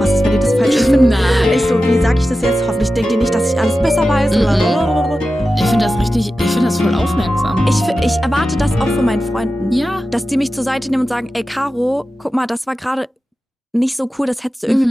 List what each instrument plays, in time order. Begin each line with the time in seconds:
Already playing: nylon-string guitar D4 F4 B4
0.04 upright bass G1, nylon-string guitar G3, vibraphone C#5
0.24 nylon-string guitar D4 F4 B4
0.43 upright bass A1, vibraphone B4
0.63 nylon-string guitar A#3 D#4 F#4, vibraphone C5
0.82 upright bass C2, nylon-string guitar C3
1.04 vibraphone G#4
1.24 vibraphone A#4
1.42 upright bass D#2, nylon-string guitar C4 D#4 A4, vibraphone A4
1.62 upright bass F2, nylon-string guitar F3
1.82 nylon-string guitar C4 D#4 A4
2.01 upright bass C2
2.42 upright bass A#1, nylon-string guitar A#3 F4 G#4 C#5
2.80 upright bass A#1
3.02 nylon-string guitar F4 G#4 C#5, vibraphone A4
3.21 upright bass F2, nylon-string guitar F3
3.26 vibraphone A#4
3.46 vibraphone C5
3.63 nylon-string guitar F4 G#4 C#5
3.67 vibraphone C#5
3.80 upright bass A#1
3.85 vibraphone D5
4.01 upright bass G#1, nylon-string guitar G#3 D#4 F#4 C5
4.08 vibraphone C5
4.24 vibraphone C#5
4.40 upright bass G#1
4.47 vibraphone D#5
4.60 nylon-string guitar D#4 F#4 C5
4.65 vibraphone F5
4.80 upright bass D#2, nylon-string guitar D#3
4.86 vibraphone F#5
5.04 vibraphone A#4
5.20 nylon-string guitar D#4 F#4 C5
5.25 vibraphone D#5
5.39 upright bass G#1
5.46 vibraphone F#5
5.59 upright bass A#1, nylon-string guitar A#2 G#3 C#4 F4
5.66 vibraphone F5
5.83 vibraphone G#5
5.98 upright bass A#1
6.38 upright bass F2, nylon-string guitar F3 G#3 C#4 F4
6.79 nylon-string guitar G#3 C#4 F4
6.97 upright bass D#2, nylon-string guitar F#3 C4 D#4
7.02 vibraphone C#6
7.17 upright bass G#1, nylon-string guitar G#2
7.26 vibraphone C6
7.38 vibraphone C#6
7.52 vibraphone C6
7.57 upright bass G#1, nylon-string guitar F#3 C4 D#4
7.66 vibraphone A#5
7.81 vibraphone F5
7.96 upright bass D#2, nylon-string guitar D#3
8.36 nylon-string guitar F#3 C4 D#4
8.58 upright bass G#1
8.71 nylon-string guitar A#2
8.77 upright bass A#1, nylon-string guitar G#3
8.82 nylon-string guitar C#4
8.86 nylon-string guitar F4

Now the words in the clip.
Was ist, wenn die das falsch empfinden? Nein. Ich so, wie sag ich das jetzt? Hoffentlich denkt die nicht, dass ich alles besser weiß. Mm -mm. Ich finde das richtig, ich finde das voll aufmerksam. Ich, ich erwarte das auch von meinen Freunden. Ja. Dass die mich zur Seite nehmen und sagen, ey Caro, guck mal, das war gerade nicht so cool, das hättest du irgendwie mhm.